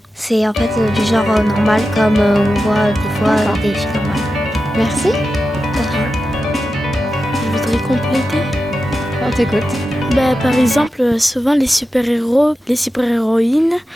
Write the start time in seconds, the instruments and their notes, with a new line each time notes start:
0.56 fingered electric bass G1, clean electric guitar G2 G3 B3 F#4 B4 D5, kick, floor tom
0.75 fingered electric bass G1, clean electric guitar F#4 C#5, mid tom
0.86 clean electric guitar B4, floor tom
0.96 clean electric guitar G3 B4, snare
1.07 floor tom
1.16 clean electric guitar B3 D5
1.26 clean electric guitar C#5
1.36 fingered electric bass G2, clean electric guitar B4, kick, floor tom
1.47 mid tom
1.55 fingered electric bass G1, clean electric guitar D3 C#5, floor tom
1.65 clean electric guitar D5, floor tom
1.76 clean electric guitar B3 C#5, snare
1.86 floor tom
1.96 clean electric guitar B4 D5, floor tom, mid tom
2.05 clean electric guitar B4
2.15 fingered electric bass G1, clean electric guitar G2 B4 D5, kick, floor tom
2.34 fingered electric bass G1, clean electric guitar F#4 C#5, floor tom, mid tom
2.45 clean electric guitar B4, floor tom
2.56 fingered electric bass G1, clean electric guitar G3 B4, kick, snare
2.65 floor tom
2.75 clean electric guitar B3 D5, mid tom
2.85 clean electric guitar C#5
2.95 fingered electric bass G1, clean electric guitar B4, kick, floor tom
3.06 mid tom
3.15 clean electric guitar D3 C#5, floor tom
3.25 clean electric guitar D5, floor tom
3.35 clean electric guitar B3 C#5, snare
3.45 floor tom
3.54 fingered electric bass D2, clean electric guitar D3 A4 D5, kick, floor tom, mid tom
3.65 clean electric guitar B4
3.74 fingered electric bass D2, clean electric guitar F#4 D5, floor tom
3.94 fingered electric bass D2, clean electric guitar F#3 C#5, mid tom
4.05 clean electric guitar B4, floor tom
4.15 clean electric guitar B3 B4, snare
4.26 floor tom
4.35 clean electric guitar A4 D5
4.46 clean electric guitar C#5
4.53 clean electric guitar A2 B4, fingered electric bass D3, kick, floor tom
4.66 mid tom
4.74 fingered electric bass D2, clean electric guitar B3 C#5, floor tom
4.84 clean electric guitar D5, floor tom
4.94 clean electric guitar B4 C#5, snare
5.05 floor tom
5.13 clean electric guitar D3 G4 D5, floor tom, mid tom
5.24 clean electric guitar A4 B4
5.34 fingered electric bass D2, clean electric guitar F#4 D5, kick, floor tom
5.54 fingered electric bass D2, clean electric guitar F#3 C#5, floor tom, mid tom
5.64 clean electric guitar B4, floor tom
5.73 fingered electric bass D2, clean electric guitar B3 B4, kick, snare
5.83 floor tom
5.93 clean electric guitar A4 D5, mid tom
6.04 clean electric guitar C#5
6.13 fingered electric bass D2, clean electric guitar A2 B4, kick, floor tom
6.23 mid tom
6.33 clean electric guitar B3 C#5, floor tom
6.43 clean electric guitar D5, floor tom
6.54 clean electric guitar B4 C#5, snare
6.63 floor tom
6.73 fingered electric bass D2, clean electric guitar D3 A4 D5, floor tom, mid tom
6.84 clean electric guitar B4
6.93 fingered electric bass G1, clean electric guitar G2 B4 D5, kick, floor tom
7.12 fingered electric bass G1, clean electric guitar F#4 C#5, mid tom
7.23 clean electric guitar B4, floor tom
7.33 clean electric guitar G3 B4, snare
7.43 floor tom
7.53 clean electric guitar B3 D5
7.64 clean electric guitar C#5
7.73 fingered electric bass G2, clean electric guitar B4, kick, floor tom
7.83 mid tom
7.92 fingered electric bass G1, clean electric guitar D3 C#5, floor tom
8.03 clean electric guitar D5, floor tom
8.14 clean electric guitar B3 C#5, snare
8.23 floor tom
8.32 clean electric guitar B4 D5, floor tom, mid tom
8.43 clean electric guitar B4
8.53 fingered electric bass G1, clean electric guitar G2 B4 D5, kick, floor tom
8.72 fingered electric bass G1, clean electric guitar F#4 C#5, floor tom, mid tom
8.83 clean electric guitar B4, floor tom
8.92 fingered electric bass G1, clean electric guitar G3 B4, kick, snare
9.02 floor tom
9.12 clean electric guitar B3 D5, mid tom
9.23 clean electric guitar C#5
9.32 fingered electric bass G1, clean electric guitar B4, kick, floor tom
9.41 mid tom
9.52 clean electric guitar D3 C#5, floor tom
9.62 clean electric guitar D5, floor tom
9.72 clean electric guitar C#5, snare
9.81 floor tom
9.90 fingered electric bass G1, clean electric guitar G2 D5, floor tom, mid tom
10.02 clean electric guitar B4
10.11 fingered electric bass A1, clean electric guitar A2 G4 C#5, kick, floor tom
10.30 fingered electric bass A1, clean electric guitar E4 B4, mid tom
10.40 clean electric guitar A4, floor tom
10.49 clean electric guitar A3 A4, snare
10.61 floor tom
10.71 clean electric guitar C#4 C#5
10.80 clean electric guitar B4